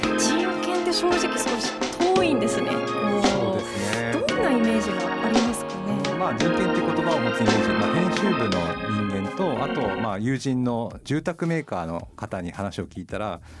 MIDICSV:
0, 0, Header, 1, 6, 480
1, 0, Start_track
1, 0, Tempo, 706714
1, 24, Time_signature, 6, 3, 24, 8
1, 7186, End_track
2, 0, Start_track
2, 0, Title_t, "Tonewheel organ"
2, 0, Program_c, 0, 16
2, 26, Note_on_c, 0, 51, 50
2, 27, Note_on_c, 0, 68, 92
2, 28, Note_on_c, 0, 57, 43
2, 32, Note_on_c, 0, 60, 57
2, 139, Note_on_c, 0, 69, 83
2, 150, Note_off_c, 0, 68, 0
2, 260, Note_on_c, 0, 65, 85
2, 266, Note_off_c, 0, 69, 0
2, 345, Note_off_c, 0, 51, 0
2, 346, Note_off_c, 0, 57, 0
2, 348, Note_off_c, 0, 60, 0
2, 386, Note_off_c, 0, 65, 0
2, 387, Note_on_c, 0, 63, 68
2, 496, Note_on_c, 0, 65, 74
2, 498, Note_off_c, 0, 63, 0
2, 612, Note_off_c, 0, 65, 0
2, 628, Note_on_c, 0, 68, 78
2, 739, Note_off_c, 0, 68, 0
2, 748, Note_on_c, 0, 51, 47
2, 750, Note_on_c, 0, 57, 42
2, 753, Note_on_c, 0, 60, 50
2, 754, Note_on_c, 0, 69, 83
2, 963, Note_off_c, 0, 51, 0
2, 964, Note_off_c, 0, 57, 0
2, 966, Note_off_c, 0, 60, 0
2, 1203, Note_off_c, 0, 69, 0
2, 1474, Note_on_c, 0, 49, 46
2, 1478, Note_on_c, 0, 56, 50
2, 1484, Note_on_c, 0, 48, 60
2, 1730, Note_on_c, 0, 73, 79
2, 1831, Note_off_c, 0, 73, 0
2, 1837, Note_on_c, 0, 77, 81
2, 1944, Note_off_c, 0, 77, 0
2, 1962, Note_on_c, 0, 75, 77
2, 2078, Note_off_c, 0, 75, 0
2, 2083, Note_on_c, 0, 73, 83
2, 2164, Note_off_c, 0, 49, 0
2, 2166, Note_off_c, 0, 56, 0
2, 2169, Note_off_c, 0, 48, 0
2, 2197, Note_on_c, 0, 77, 91
2, 2199, Note_off_c, 0, 73, 0
2, 2316, Note_off_c, 0, 77, 0
2, 2319, Note_on_c, 0, 73, 82
2, 2370, Note_off_c, 0, 73, 0
2, 2442, Note_on_c, 0, 73, 77
2, 2558, Note_off_c, 0, 73, 0
2, 2570, Note_on_c, 0, 70, 76
2, 2671, Note_off_c, 0, 70, 0
2, 2679, Note_on_c, 0, 70, 71
2, 2797, Note_off_c, 0, 70, 0
2, 2800, Note_on_c, 0, 68, 81
2, 2851, Note_off_c, 0, 68, 0
2, 2912, Note_on_c, 0, 51, 54
2, 2917, Note_on_c, 0, 54, 49
2, 2921, Note_on_c, 0, 61, 64
2, 2921, Note_on_c, 0, 66, 86
2, 3038, Note_off_c, 0, 66, 0
2, 3051, Note_on_c, 0, 70, 69
2, 3603, Note_off_c, 0, 51, 0
2, 3606, Note_off_c, 0, 54, 0
2, 3608, Note_off_c, 0, 61, 0
2, 3733, Note_off_c, 0, 70, 0
2, 4107, Note_on_c, 0, 51, 45
2, 4112, Note_on_c, 0, 54, 40
2, 4116, Note_on_c, 0, 61, 49
2, 4324, Note_off_c, 0, 51, 0
2, 4327, Note_off_c, 0, 54, 0
2, 4329, Note_off_c, 0, 61, 0
2, 4346, Note_on_c, 0, 51, 50
2, 4349, Note_on_c, 0, 58, 52
2, 4352, Note_on_c, 0, 68, 83
2, 4357, Note_on_c, 0, 60, 60
2, 4469, Note_on_c, 0, 70, 70
2, 4474, Note_off_c, 0, 68, 0
2, 4577, Note_on_c, 0, 68, 73
2, 4592, Note_off_c, 0, 70, 0
2, 4697, Note_on_c, 0, 70, 71
2, 4707, Note_off_c, 0, 68, 0
2, 4814, Note_off_c, 0, 70, 0
2, 4819, Note_on_c, 0, 72, 82
2, 4931, Note_on_c, 0, 70, 83
2, 4948, Note_off_c, 0, 72, 0
2, 5040, Note_off_c, 0, 51, 0
2, 5042, Note_off_c, 0, 58, 0
2, 5046, Note_off_c, 0, 60, 0
2, 5052, Note_on_c, 0, 51, 55
2, 5055, Note_on_c, 0, 57, 50
2, 5057, Note_on_c, 0, 69, 83
2, 5060, Note_on_c, 0, 60, 67
2, 5064, Note_off_c, 0, 70, 0
2, 5170, Note_on_c, 0, 72, 87
2, 5187, Note_off_c, 0, 69, 0
2, 5293, Note_on_c, 0, 75, 91
2, 5303, Note_off_c, 0, 72, 0
2, 5399, Note_off_c, 0, 75, 0
2, 5407, Note_on_c, 0, 75, 89
2, 5529, Note_off_c, 0, 75, 0
2, 5531, Note_on_c, 0, 72, 78
2, 5653, Note_on_c, 0, 75, 92
2, 5664, Note_off_c, 0, 72, 0
2, 5753, Note_off_c, 0, 51, 0
2, 5755, Note_off_c, 0, 57, 0
2, 5757, Note_off_c, 0, 60, 0
2, 5777, Note_on_c, 0, 49, 58
2, 5785, Note_on_c, 0, 56, 54
2, 5791, Note_on_c, 0, 60, 61
2, 6113, Note_off_c, 0, 75, 0
2, 6475, Note_off_c, 0, 49, 0
2, 6479, Note_off_c, 0, 56, 0
2, 6482, Note_off_c, 0, 60, 0
2, 6492, Note_on_c, 0, 54, 57
2, 6495, Note_on_c, 0, 58, 50
2, 6499, Note_on_c, 0, 60, 64
2, 6818, Note_off_c, 0, 54, 0
2, 6820, Note_off_c, 0, 58, 0
2, 6822, Note_off_c, 0, 60, 0
2, 7186, End_track
3, 0, Start_track
3, 0, Title_t, "Tine electric piano"
3, 0, Program_c, 1, 4
3, 0, Control_c, 1, 64, 127
3, 14, Note_on_c, 1, 57, 53
3, 20, Note_on_c, 1, 63, 50
3, 25, Note_on_c, 1, 65, 57
3, 33, Control_c, 1, 64, 0
3, 33, Note_on_c, 1, 72, 56
3, 169, Control_c, 1, 64, 127
3, 1434, Note_off_c, 1, 57, 0
3, 1437, Note_off_c, 1, 63, 0
3, 1440, Note_off_c, 1, 65, 0
3, 1444, Note_off_c, 1, 72, 0
3, 1459, Note_on_c, 1, 58, 60
3, 1464, Note_on_c, 1, 65, 68
3, 1469, Note_on_c, 1, 68, 59
3, 1470, Note_on_c, 1, 46, 64
3, 1477, Control_c, 1, 64, 0
3, 1477, Note_on_c, 1, 73, 75
3, 1605, Control_c, 1, 64, 127
3, 2162, Note_off_c, 1, 46, 0
3, 2877, Note_off_c, 1, 58, 0
3, 2880, Note_off_c, 1, 65, 0
3, 2882, Note_off_c, 1, 68, 0
3, 2886, Note_off_c, 1, 73, 0
3, 2900, Note_on_c, 1, 58, 58
3, 2908, Note_on_c, 1, 63, 54
3, 2909, Note_on_c, 1, 51, 55
3, 2914, Note_on_c, 1, 66, 51
3, 2917, Control_c, 1, 64, 0
3, 2918, Note_on_c, 1, 72, 53
3, 2957, Note_off_c, 1, 72, 0
3, 2962, Note_on_c, 1, 73, 66
3, 3053, Control_c, 1, 64, 127
3, 3602, Note_off_c, 1, 51, 0
3, 4318, Note_off_c, 1, 58, 0
3, 4322, Note_off_c, 1, 63, 0
3, 4325, Note_off_c, 1, 66, 0
3, 4344, Note_on_c, 1, 58, 63
3, 4347, Note_on_c, 1, 63, 54
3, 4349, Note_off_c, 1, 73, 0
3, 4352, Note_on_c, 1, 65, 60
3, 4353, Note_on_c, 1, 72, 66
3, 4357, Control_c, 1, 64, 0
3, 4479, Control_c, 1, 64, 127
3, 5062, Note_off_c, 1, 63, 0
3, 5064, Note_off_c, 1, 65, 0
3, 5066, Note_off_c, 1, 58, 0
3, 5068, Note_off_c, 1, 72, 0
3, 5068, Note_on_c, 1, 54, 45
3, 5070, Note_on_c, 1, 63, 54
3, 5072, Note_on_c, 1, 65, 57
3, 5076, Note_on_c, 1, 72, 67
3, 5078, Control_c, 1, 64, 0
3, 5112, Note_off_c, 1, 54, 0
3, 5112, Note_on_c, 1, 57, 61
3, 5179, Control_c, 1, 64, 127
3, 5789, Note_off_c, 1, 63, 0
3, 5790, Note_off_c, 1, 65, 0
3, 5792, Note_off_c, 1, 72, 0
3, 5797, Control_c, 1, 64, 0
3, 5810, Note_off_c, 1, 57, 0
3, 7186, End_track
4, 0, Start_track
4, 0, Title_t, "French horn section"
4, 0, Program_c, 2, 60
4, 0, Note_on_c, 2, 51, 66
4, 0, Note_on_c, 2, 60, 77
4, 15, Note_on_c, 2, 57, 67
4, 23, Note_on_c, 2, 53, 57
4, 1434, Note_off_c, 2, 60, 0
4, 1435, Note_off_c, 2, 51, 0
4, 1447, Note_off_c, 2, 57, 0
4, 1457, Note_on_c, 2, 58, 62
4, 1458, Note_on_c, 2, 56, 57
4, 1460, Note_on_c, 2, 73, 73
4, 2880, Note_off_c, 2, 53, 0
4, 2889, Note_off_c, 2, 56, 0
4, 2890, Note_off_c, 2, 73, 0
4, 2907, Note_on_c, 2, 49, 62
4, 2910, Note_on_c, 2, 51, 61
4, 2912, Note_on_c, 2, 61, 74
4, 4334, Note_off_c, 2, 49, 0
4, 4337, Note_off_c, 2, 61, 0
4, 4344, Note_on_c, 2, 60, 72
4, 4345, Note_on_c, 2, 53, 70
4, 5037, Note_off_c, 2, 58, 0
4, 5048, Note_off_c, 2, 51, 0
4, 5065, Note_on_c, 2, 51, 80
4, 5067, Note_on_c, 2, 57, 70
4, 5772, Note_off_c, 2, 53, 0
4, 5772, Note_off_c, 2, 60, 0
4, 5779, Note_off_c, 2, 51, 0
4, 5781, Note_off_c, 2, 57, 0
4, 7186, End_track
5, 0, Start_track
5, 0, Title_t, "Upright bass"
5, 0, Program_c, 3, 32
5, 24, Note_on_c, 3, 29, 82
5, 1199, Note_off_c, 3, 29, 0
5, 1227, Note_on_c, 3, 33, 75
5, 1448, Note_off_c, 3, 33, 0
5, 1468, Note_on_c, 3, 34, 96
5, 2641, Note_off_c, 3, 34, 0
5, 2669, Note_on_c, 3, 37, 68
5, 2890, Note_off_c, 3, 37, 0
5, 2914, Note_on_c, 3, 39, 92
5, 4085, Note_off_c, 3, 39, 0
5, 4109, Note_on_c, 3, 39, 72
5, 4330, Note_off_c, 3, 39, 0
5, 4350, Note_on_c, 3, 29, 93
5, 5043, Note_off_c, 3, 29, 0
5, 5070, Note_on_c, 3, 29, 93
5, 5522, Note_off_c, 3, 29, 0
5, 5546, Note_on_c, 3, 33, 70
5, 5768, Note_off_c, 3, 33, 0
5, 7186, End_track
6, 0, Start_track
6, 0, Title_t, "Drums"
6, 23, Note_on_c, 9, 36, 101
6, 23, Note_on_c, 9, 42, 75
6, 91, Note_off_c, 9, 36, 0
6, 91, Note_off_c, 9, 42, 0
6, 265, Note_on_c, 9, 42, 42
6, 333, Note_off_c, 9, 42, 0
6, 507, Note_on_c, 9, 42, 60
6, 518, Note_on_c, 9, 38, 32
6, 575, Note_off_c, 9, 42, 0
6, 586, Note_off_c, 9, 38, 0
6, 753, Note_on_c, 9, 38, 56
6, 821, Note_off_c, 9, 38, 0
6, 992, Note_on_c, 9, 38, 71
6, 1060, Note_off_c, 9, 38, 0
6, 1111, Note_on_c, 9, 38, 60
6, 1179, Note_off_c, 9, 38, 0
6, 1233, Note_on_c, 9, 38, 82
6, 1300, Note_off_c, 9, 38, 0
6, 1357, Note_on_c, 9, 38, 71
6, 1425, Note_off_c, 9, 38, 0
6, 1464, Note_on_c, 9, 42, 72
6, 1467, Note_on_c, 9, 36, 103
6, 1532, Note_off_c, 9, 42, 0
6, 1535, Note_off_c, 9, 36, 0
6, 1709, Note_on_c, 9, 42, 40
6, 1776, Note_off_c, 9, 42, 0
6, 1951, Note_on_c, 9, 42, 58
6, 2018, Note_off_c, 9, 42, 0
6, 2189, Note_on_c, 9, 42, 68
6, 2201, Note_on_c, 9, 38, 109
6, 2257, Note_off_c, 9, 42, 0
6, 2269, Note_off_c, 9, 38, 0
6, 2438, Note_on_c, 9, 42, 45
6, 2506, Note_off_c, 9, 42, 0
6, 2670, Note_on_c, 9, 36, 88
6, 2673, Note_on_c, 9, 42, 66
6, 2738, Note_off_c, 9, 36, 0
6, 2741, Note_off_c, 9, 42, 0
6, 2911, Note_on_c, 9, 36, 108
6, 2911, Note_on_c, 9, 42, 76
6, 2979, Note_off_c, 9, 36, 0
6, 2979, Note_off_c, 9, 42, 0
6, 3150, Note_on_c, 9, 42, 44
6, 3218, Note_off_c, 9, 42, 0
6, 3394, Note_on_c, 9, 42, 68
6, 3462, Note_off_c, 9, 42, 0
6, 3625, Note_on_c, 9, 42, 66
6, 3638, Note_on_c, 9, 38, 112
6, 3693, Note_off_c, 9, 42, 0
6, 3706, Note_off_c, 9, 38, 0
6, 3869, Note_on_c, 9, 42, 46
6, 3937, Note_off_c, 9, 42, 0
6, 4106, Note_on_c, 9, 42, 73
6, 4108, Note_on_c, 9, 36, 96
6, 4174, Note_off_c, 9, 42, 0
6, 4176, Note_off_c, 9, 36, 0
6, 4348, Note_on_c, 9, 42, 81
6, 4350, Note_on_c, 9, 36, 107
6, 4416, Note_off_c, 9, 42, 0
6, 4418, Note_off_c, 9, 36, 0
6, 4590, Note_on_c, 9, 42, 44
6, 4658, Note_off_c, 9, 42, 0
6, 4830, Note_on_c, 9, 42, 71
6, 4898, Note_off_c, 9, 42, 0
6, 5067, Note_on_c, 9, 42, 69
6, 5080, Note_on_c, 9, 38, 103
6, 5135, Note_off_c, 9, 42, 0
6, 5147, Note_off_c, 9, 38, 0
6, 5310, Note_on_c, 9, 42, 44
6, 5378, Note_off_c, 9, 42, 0
6, 5546, Note_on_c, 9, 36, 100
6, 5548, Note_on_c, 9, 42, 69
6, 5614, Note_off_c, 9, 36, 0
6, 5616, Note_off_c, 9, 42, 0
6, 5788, Note_on_c, 9, 36, 94
6, 5789, Note_on_c, 9, 49, 75
6, 5856, Note_off_c, 9, 36, 0
6, 5857, Note_off_c, 9, 49, 0
6, 7186, End_track
0, 0, End_of_file